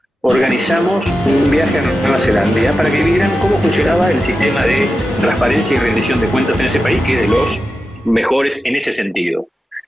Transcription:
0.28 snare medium
0.48 snare medium
0.67 snare medium
1.05 1.22 F1 medium
1.05 1.24 F2 medium
1.05 1.25 C3 medium
1.05 1.25 F3 medium
1.05 1.25 F4 medium
1.05 1.28 F5 medium
1.05 kick loud
1.05 open hi-hat medium
1.26 1.43 F1 medium
1.26 1.43 F2 medium
1.26 1.44 C3 medium
1.26 1.43 F3 medium
1.26 1.81 D4 medium
1.26 1.89 D5 medium
1.26 snare loud
1.44 1.61 F1 medium
1.44 1.63 F2 medium
1.44 1.63 C3 medium
1.44 1.63 F3 medium
1.44 kick loud
1.44 open hi-hat medium
1.64 1.82 F1 medium
1.64 1.82 F2 medium
1.64 1.83 C3 medium
1.64 1.84 F3 medium
1.64 snare loud
1.84 2.16 F1 medium
1.84 2.03 F2 medium
1.84 2.03 C3 medium
1.84 2.03 F3 loud
1.84 2.04 C4 medium
1.84 2.07 C5 medium
1.84 kick loud
1.84 open hi-hat medium
2.04 2.21 F2 medium
2.04 2.22 C3 medium
2.04 2.22 F3 medium
2.04 2.43 C4 medium
2.04 snare loud
2.09 2.48 C5 medium
2.22 2.40 F1 medium
2.22 2.42 F2 medium
2.22 2.42 C3 loud
2.22 2.42 F3 medium
2.22 kick loud
2.22 open hi-hat medium
2.44 2.60 G1 medium
2.44 2.62 G2 medium
2.44 2.62 D3 medium
2.44 2.63 G3 medium
2.44 2.82 D4 medium
2.44 2.84 D5 medium
2.44 snare loud
2.62 2.79 G1 medium
2.62 2.81 G2 loud
2.62 2.82 D3 medium
2.62 2.83 G3 medium
2.62 kick loud
2.62 open hi-hat medium
2.83 2.99 G1 medium
2.83 3.02 G2 medium
2.83 3.02 D3 medium
2.83 3.02 G3 medium
2.83 3.20 F#4 medium
2.83 3.22 F#5 medium
2.83 snare loud
3.02 3.18 G1 medium
3.02 3.21 G2 medium
3.02 3.22 D3 medium
3.02 3.23 G3 medium
3.02 kick loud
3.02 open hi-hat soft
3.21 3.38 G1 medium
3.21 3.41 G2 medium
3.21 3.42 D3 medium
3.21 3.41 G3 medium
3.21 3.97 G4 medium
3.21 3.97 G5 medium
3.21 snare loud
3.42 3.58 G1 medium
3.42 3.60 G2 loud
3.42 3.60 D3 loud
3.42 3.62 G3 medium
3.42 kick loud
3.42 open hi-hat medium
3.61 3.77 G1 medium
3.61 3.80 G2 medium
3.61 3.81 D3 medium
3.61 3.81 G3 medium
3.61 snare loud
3.81 3.97 E1 medium
3.81 4.01 G2 medium
3.81 4.01 D3 medium
3.81 4.01 G3 loud
3.81 kick loud
3.81 open hi-hat soft
4.01 4.17 G1 medium
4.01 4.20 G2 medium
4.01 4.20 D3 medium
4.01 4.21 G3 medium
4.01 snare loud
4.20 4.36 E1 medium
4.20 4.38 E2 medium
4.20 4.38 B2 loud
4.20 4.40 E3 loud
4.20 4.39 E4 medium
4.20 4.40 E5 medium
4.20 kick loud
4.20 open hi-hat medium
4.39 4.56 E1 medium
4.39 4.58 E2 medium
4.39 4.58 B2 medium
4.39 4.60 E3 medium
4.39 4.95 C#4 medium
4.39 4.98 C#5 medium
4.39 snare loud
4.59 4.75 E1 medium
4.59 4.79 E2 medium
4.59 4.78 B2 medium
4.59 4.80 E3 medium
4.59 kick loud
4.59 open hi-hat soft
4.79 4.95 E1 medium
4.79 4.97 E2 medium
4.79 4.97 B2 medium
4.79 4.99 E3 medium
4.79 snare loud
4.98 5.30 E1 medium
4.98 5.17 E2 loud
4.98 5.17 B2 loud
4.98 5.19 E3 loud
4.98 5.17 B3 medium
4.98 5.18 B4 medium
4.98 kick loud
4.98 open hi-hat medium
5.18 5.37 E2 medium
5.18 5.37 B2 medium
5.18 5.38 E3 medium
5.18 5.35 E4 medium
5.18 5.34 E5 medium
5.18 snare loud
5.35 5.53 E1 medium
5.35 5.57 E2 medium
5.35 5.57 B2 medium
5.35 5.59 E3 medium
5.35 5.55 E4 medium
5.35 5.57 E5 medium
5.35 kick loud
5.35 open hi-hat medium
5.55 5.72 B1 medium
5.55 5.76 E2 medium
5.55 5.77 B2 medium
5.55 5.77 E3 medium
5.55 5.75 F#4 medium
5.55 5.75 F#5 loud
5.55 snare loud
5.75 5.92 E1 medium
5.75 5.97 E2 medium
5.75 5.97 B2 medium
5.75 5.98 E3 loud
5.75 7.09 G#4 medium
5.75 7.12 G#5 medium
5.75 kick loud
5.75 open hi-hat medium
5.94 6.11 E1 medium
5.94 6.17 E2 medium
5.94 6.17 B2 medium
5.94 snare loud
5.99 6.17 E3 medium
6.14 6.30 E1 medium
6.14 kick loud
6.14 open hi-hat medium
6.18 6.37 E2 medium
6.18 6.37 B2 medium
6.18 6.37 E3 medium
6.34 6.50 E1 medium
6.34 6.54 E2 medium
6.34 snare loud
6.38 6.54 B2 medium
6.38 6.55 E3 medium
6.54 6.70 E1 medium
6.54 6.75 E2 loud
6.54 6.77 B2 medium
6.54 6.77 E3 loud
6.54 kick loud
6.54 snare medium
6.73 6.90 E1 medium
6.73 6.91 E2 medium
6.73 6.92 B2 medium
6.73 high tom medium
6.77 6.95 E2 medium
6.77 6.95 B2 medium
6.77 6.95 E3 medium
6.92 7.09 D2 medium
6.92 7.14 E2 medium
6.92 7.15 B2 medium
6.92 kick loud
6.92 mid tom medium
6.96 7.15 E3 medium
7.13 7.29 E1 medium
7.13 7.32 E2 medium
7.13 7.32 B2 medium
7.13 7.32 E3 medium
7.13 floor tom medium
7.30 7.51 A1 medium
7.30 7.48 A2 medium
7.30 7.49 E3 loud
7.30 7.49 C#6 medium
7.30 kick medium
7.30 crash medium
7.34 7.49 A3 loud

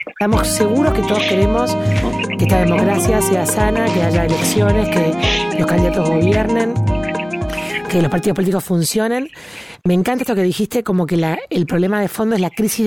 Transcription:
0.31 0.55 G#2 medium
0.31 0.55 F3 medium
0.31 4.38 F3 medium
0.31 0.55 G3 medium
0.31 4.38 G3 medium
0.31 9.02 A#3 medium
0.31 0.56 A#3 medium
0.31 9.02 C4 medium
0.31 0.56 C4 medium
0.31 0.78 D#4 medium
0.31 0.57 D#4 medium
0.31 4.38 G4 medium
0.31 kick loud
0.31 high agogo medium
0.31 shaker medium
0.48 shaker soft
0.58 1.47 G#2 medium
0.58 1.48 F3 medium
0.58 1.48 G3 medium
0.58 1.48 A#3 medium
0.58 1.49 C4 medium
0.58 0.69 C#4 medium
0.58 cross-stick loud
0.58 high agogo medium
0.58 shaker loud
0.69 1.52 D#4 medium
0.76 0.90 F4 medium
0.76 shaker medium
0.87 1.15 G4 loud
0.87 kick medium
0.87 low woodblock medium
0.87 shaker medium
1.03 high agogo medium
1.03 shaker medium
1.15 2.20 D#4 medium
1.15 shaker medium
1.31 shaker medium
1.42 kick loud
1.42 high agogo medium
1.42 shaker medium
1.58 shaker medium
1.67 2.36 G#2 medium
1.67 2.36 F3 medium
1.67 2.36 G3 medium
1.67 2.37 A#3 medium
1.67 2.37 C4 medium
1.67 2.37 D#4 medium
1.67 high agogo medium
1.67 shaker medium
1.85 mid tom medium
1.85 shaker medium
1.96 kick medium
1.96 clap loud
1.96 shaker medium
2.12 high agogo medium
2.12 shaker medium
2.24 cross-stick medium
2.24 shaker medium
2.40 mid tom medium
2.40 shaker medium
2.49 2.73 G#2 medium
2.49 2.73 F3 medium
2.49 2.74 G3 medium
2.49 2.74 A#3 medium
2.49 2.74 C4 medium
2.49 2.97 D#4 loud
2.49 2.75 F4 medium
2.49 kick loud
2.49 high agogo medium
2.49 shaker medium
2.67 shaker soft
2.76 3.66 G#2 medium
2.76 3.66 F3 medium
2.76 3.66 G3 medium
2.76 3.67 A#3 medium
2.76 3.67 C4 medium
2.76 3.67 F4 medium
2.76 cross-stick loud
2.76 high agogo medium
2.76 shaker loud
2.94 3.08 F4 medium
2.94 shaker medium
3.05 3.36 G4 loud
3.05 kick medium
3.05 low woodblock medium
3.05 shaker medium
3.21 high agogo medium
3.21 shaker medium
3.33 4.43 D#4 medium
3.33 shaker medium
3.49 cross-stick loud
3.49 shaker medium
3.60 kick loud
3.60 high agogo medium
3.60 shaker medium
3.75 cross-stick medium
3.75 shaker medium
3.85 4.41 G#2 medium
3.85 4.39 F3 medium
3.85 4.42 G3 medium
3.85 4.41 A#3 medium
3.85 4.42 C4 medium
3.85 4.43 F4 medium
3.85 snare medium
3.85 high agogo medium
3.85 shaker medium
4.03 mid tom medium
4.03 shaker medium
4.15 kick medium
4.15 clap loud
4.15 shaker medium
4.31 snare medium
4.31 high agogo medium
4.31 shaker medium
4.40 9.01 D#3 medium
4.40 4.86 F3 medium
4.40 4.87 G#3 medium
4.40 4.87 A#3 medium
4.40 4.88 C4 medium
4.40 4.88 D#4 loud
4.40 6.58 G#4 medium
4.40 snare medium
4.40 shaker medium
4.58 mid tom medium
4.58 shaker soft
4.69 5.15 D#4 loud
4.69 kick loud
4.69 high agogo medium
4.69 shaker medium
4.85 shaker soft
4.94 5.84 F3 medium
4.94 5.84 G#3 medium
4.94 5.85 A#3 medium
4.94 5.85 C4 medium
4.94 5.05 E4 medium
4.94 cross-stick loud
4.94 high agogo medium
4.94 shaker loud
5.05 5.89 F4 medium
5.12 5.26 F4 medium
5.12 shaker medium
5.23 5.54 G#4 loud
5.23 kick medium
5.23 low woodblock medium
5.23 shaker medium
5.39 high agogo medium
5.39 shaker medium
5.51 6.61 D#4 medium
5.51 shaker medium
5.67 shaker medium
5.78 kick loud
5.78 high agogo medium
5.78 shaker medium
5.94 shaker medium
6.04 6.72 F3 medium
6.04 6.72 G#3 medium
6.04 6.73 A#3 medium
6.04 6.73 C4 medium
6.04 6.74 F4 medium
6.04 high agogo medium
6.04 shaker medium
6.21 mid tom medium
6.21 shaker medium
6.33 kick medium
6.33 clap loud
6.33 shaker medium
6.49 high agogo medium
6.49 shaker medium
6.60 9.03 G5 medium
6.60 cross-stick medium
6.60 shaker medium
6.76 mid tom medium
6.76 shaker medium
6.85 7.09 F3 medium
6.85 7.10 G#3 medium
6.85 7.10 A#3 medium
6.85 7.10 C4 medium
6.85 7.33 D#4 loud
6.85 7.11 F4 medium
6.85 kick loud
6.85 high agogo medium
6.85 shaker medium
7.03 shaker soft
7.13 8.02 F3 medium
7.13 8.02 G#3 medium
7.13 8.03 A#3 medium
7.13 8.03 C4 medium
7.13 7.23 D#4 medium
7.13 cross-stick loud
7.13 high agogo medium
7.13 shaker loud
7.23 8.07 F4 medium
7.30 7.44 F4 medium
7.30 shaker medium
7.41 7.71 D#4 medium
7.41 kick medium
7.41 low woodblock medium
7.41 shaker medium
7.57 high agogo medium
7.57 shaker medium
7.69 8.79 G#4 loud
7.69 shaker medium
7.85 cross-stick loud
7.85 shaker medium
8.22 8.90 F3 medium
8.22 8.90 G#3 medium
8.22 8.91 A#3 medium
8.22 8.91 C4 medium
8.22 8.92 D#4 medium

